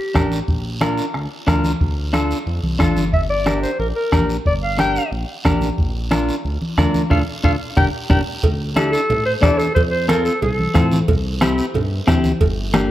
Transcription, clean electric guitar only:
0.14 0.38 D4 medium
0.14 0.38 G4 medium
0.14 0.39 A#4 medium
0.81 1.04 D4 medium
0.81 1.05 F4 medium
0.81 1.05 A#4 medium
1.47 1.71 D4 medium
1.47 1.71 F4 medium
1.47 1.71 A#4 medium
2.13 2.37 D4 medium
2.13 2.37 F4 medium
2.13 2.37 A4 medium
2.79 3.03 D4 medium
2.79 3.03 F4 medium
2.79 3.03 A4 medium
3.46 3.69 D4 medium
3.46 3.70 G4 medium
3.46 3.70 A#4 medium
4.12 4.36 D4 medium
4.12 4.36 G4 soft
4.12 4.36 A#4 medium
4.78 5.02 D4 medium
4.78 5.02 G4 medium
4.78 5.02 A#4 medium
5.45 5.68 D4 medium
5.45 5.68 G4 medium
5.45 5.69 A#4 medium
6.11 6.34 D4 medium
6.11 6.35 F4 medium
6.11 6.35 A#4 medium
6.78 7.01 D4 medium
6.78 7.01 F4 medium
6.78 7.01 A#4 medium
7.10 7.21 D4 medium
7.10 7.21 F4 medium
7.10 7.21 A4 medium
7.44 7.55 D4 medium
7.44 7.55 F4 medium
7.44 7.55 A4 medium
7.77 7.88 D4 medium
7.77 7.88 G4 medium
7.77 7.88 A#4 medium
8.10 8.21 D4 loud
8.10 8.21 G4 medium
8.10 8.21 A#4 medium
8.76 9.00 D4 medium
8.76 9.00 E4 medium
8.76 9.00 A4 medium
9.42 9.66 D4 medium
9.42 9.66 E4 medium
9.42 9.66 A4 medium
10.08 10.32 C4 medium
10.08 10.32 F4 medium
10.08 10.32 A4 medium
10.74 10.98 C4 medium
10.74 10.98 F4 medium
10.74 10.98 A4 medium
11.41 11.65 C4 loud
11.41 11.65 E4 medium
11.41 11.65 G4 loud
12.07 12.31 C4 medium
12.07 12.31 E4 medium
12.07 12.31 G4 loud
12.74 12.90 A#3 medium
12.74 12.90 D4 medium
12.74 12.90 G4 loud

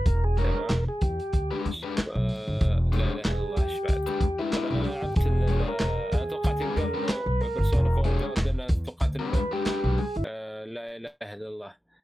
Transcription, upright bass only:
0.06 0.49 E1 loud
0.69 0.85 E1 loud
1.02 1.17 E2 loud
1.33 1.49 D2 medium
1.65 1.81 E2 medium
1.98 muted upright bass stroke medium
2.15 2.27 B1 medium
2.47 2.60 G1 medium
2.61 3.05 E1 loud
3.25 3.40 E1 medium
3.57 3.73 E2 medium
3.89 4.04 D2 medium
4.21 4.36 E2 medium
4.53 muted upright bass stroke soft
4.70 4.83 B1 medium
5.02 5.15 G1 medium
5.16 5.60 E1 loud
5.80 5.96 E1 medium
6.13 6.28 E2 loud
6.44 6.60 D2 medium
6.76 6.92 E2 medium
7.09 muted upright bass stroke soft
7.26 7.39 B1 medium
7.58 7.71 G1 medium
7.72 8.16 E1 loud
8.37 8.53 E1 medium
8.69 8.85 E2 loud
9.01 9.17 D2 medium
9.33 9.49 E2 medium
9.66 muted upright bass stroke medium
9.84 9.96 B1 medium
10.16 10.24 G1 medium

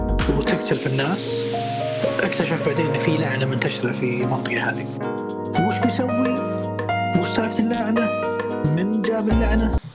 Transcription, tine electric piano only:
0.00 0.45 G#3 medium
0.00 0.76 A#3 medium
0.00 0.46 B3 medium
0.00 0.47 D#4 medium
0.00 0.48 F#4 medium
0.00 0.76 G#4 medium
0.00 0.49 A#4 loud
0.45 0.68 G#3 medium
0.45 0.69 B3 medium
0.45 0.69 D#4 medium
0.45 0.70 F#4 medium
0.45 0.70 A#4 medium
0.72 1.59 G#3 medium
0.72 1.60 C4 medium
0.72 1.60 C#4 medium
0.72 1.61 F4 medium
0.72 1.61 A#4 loud
2.06 2.73 G#3 medium
2.06 2.73 A#3 medium
2.06 2.74 C#4 medium
2.06 2.74 F4 medium
2.06 2.75 C#5 medium
2.86 3.74 G#3 medium
2.86 3.75 C#4 medium
2.86 3.75 F4 medium
2.86 2.89 C5 medium
2.86 2.96 C5 medium
2.96 3.79 C#5 medium
4.20 4.87 G#3 medium
4.20 4.88 C4 medium
4.20 4.88 C#4 medium
4.20 4.88 F4 medium
4.20 4.89 G#4 medium
5.01 5.88 G#3 medium
5.01 5.89 B3 medium
5.01 5.89 D#4 medium
5.01 5.89 F#4 medium
5.01 5.90 A#4 medium
6.35 7.01 G#3 medium
6.35 7.02 B3 medium
6.35 7.02 D#4 medium
6.35 7.03 F#4 medium
6.35 7.03 A#4 medium
7.15 8.02 G#3 medium
7.15 8.03 B3 medium
7.15 8.03 D#4 medium
7.15 8.04 F#4 medium
7.15 8.04 A#4 medium
8.49 9.16 G#3 medium
8.49 9.16 B3 medium
8.49 9.17 D#4 medium
8.49 9.17 F#4 medium
8.49 9.18 B4 medium
9.29 9.78 G#3 loud
9.29 9.78 C4 medium
9.29 9.78 C#4 medium
9.29 9.78 F4 medium
9.29 9.78 A#4 loud

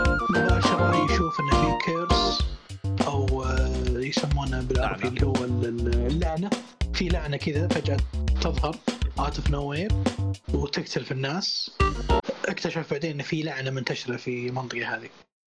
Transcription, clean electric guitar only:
0.00 0.12 A#3 medium
0.00 0.12 D4 medium
0.00 0.12 F4 medium
0.00 0.12 C5 medium
0.35 0.56 A#3 medium
0.35 0.56 D4 medium
0.35 0.56 F4 medium
0.35 0.56 A#4 loud
0.64 0.78 A#3 medium
0.64 0.78 D4 medium
0.64 0.77 F4 medium
0.64 0.78 A#4 medium
0.78 1.00 A#3 medium
0.78 1.00 D4 medium
0.78 1.00 F4 medium
0.78 0.99 C5 medium
1.52 1.73 A#3 medium
1.52 1.73 D4 medium
1.52 1.72 F4 loud
1.52 1.72 A#4 loud
2.11 2.31 A#3 loud
2.11 2.31 D4 loud
2.11 2.31 F4 loud
2.11 2.31 A#4 loud
12.09 12.20 G3 medium
12.09 12.20 D4 medium
12.09 12.20 F4 medium
12.09 12.20 A#4 medium

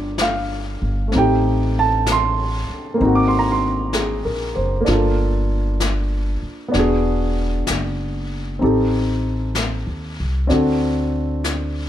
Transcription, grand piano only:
0.00 1.12 A#3 soft
0.00 1.13 D4 soft
0.00 1.14 D#4 soft
0.00 1.14 F4 soft
0.00 1.15 G4 soft
0.00 1.15 C6 medium
0.00 1.14 D6 medium
0.21 1.17 F5 medium
1.08 2.98 A3 soft
1.08 2.96 C4 soft
1.16 3.00 D#4 soft
1.16 3.03 G4 soft
1.16 1.79 G5 medium
1.79 2.10 A5 medium
2.12 3.13 C6 medium
2.94 4.79 A#3 soft
2.94 4.86 C4 soft
3.01 4.88 D#4 soft
3.01 4.90 F#4 soft
3.15 3.27 D6 medium
3.28 3.39 C6 medium
3.39 3.50 A#5 medium
3.52 3.63 C6 medium
3.94 4.52 G#4 soft
4.25 4.73 A#4 soft
4.56 5.04 C5 soft
4.81 6.71 A#3 soft
4.85 6.70 D4 soft
4.85 6.75 F4 soft
4.92 6.76 A4 soft
6.68 8.59 B3 soft
6.68 8.60 D4 soft
6.75 8.62 F#4 soft
6.75 8.64 G#4 medium
8.59 10.46 C4 soft
8.59 10.49 D#4 soft
8.59 10.50 G4 soft
8.64 10.50 A4 soft
10.47 11.89 C4 soft
10.47 11.89 D4 soft
10.47 11.89 F#4 soft
10.52 11.89 A4 soft

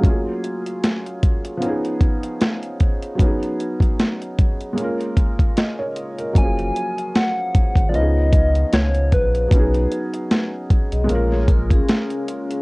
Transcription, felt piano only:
0.00 1.56 F#3 medium
0.00 0.10 A3 soft
0.00 1.59 C#4 medium
0.06 1.61 A#3 medium
0.06 1.60 F4 medium
0.06 1.61 G#4 medium
1.57 3.14 F3 medium
1.57 3.16 B3 medium
1.63 3.17 C#4 medium
1.63 3.19 D#4 medium
1.68 3.20 G#4 medium
3.15 4.72 F#3 medium
3.15 4.74 B3 medium
3.21 4.75 C#4 medium
3.21 4.77 D#4 medium
3.26 4.78 G#4 medium
4.73 6.30 G#3 medium
4.73 6.32 A#3 medium
4.79 6.33 C#4 medium
4.79 6.34 F4 medium
4.84 5.20 A#4 medium
5.58 5.78 D#5 medium
5.79 6.17 A#4 medium
5.79 6.16 C#5 medium
6.19 6.56 A#4 medium
6.33 7.89 F#3 medium
6.33 7.90 A#3 medium
6.39 7.88 F3 medium
6.39 7.92 C#4 medium
6.44 7.95 G#4 medium
7.89 9.46 F3 medium
7.89 9.47 B3 medium
7.94 9.49 C#4 medium
7.94 9.50 D#4 medium
8.00 9.52 G#4 medium
9.48 11.05 F#3 medium
9.48 11.06 B3 medium
9.54 11.07 C#4 medium
9.54 11.09 D#4 medium
9.59 11.10 G#4 medium
11.04 12.62 G#3 medium
11.04 12.62 A#3 medium
11.10 12.62 C#4 medium
11.10 12.62 F4 medium
11.15 12.62 A#4 medium

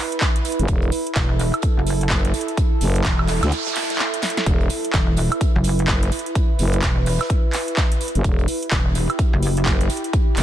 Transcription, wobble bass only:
1.16 1.52 E1 loud
1.77 2.09 F#1 medium
3.05 3.41 E1 loud
4.94 5.29 E1 loud
5.55 5.87 F#1 medium
6.83 7.18 E1 loud
8.72 9.07 E1 loud
9.33 9.65 F#1 loud

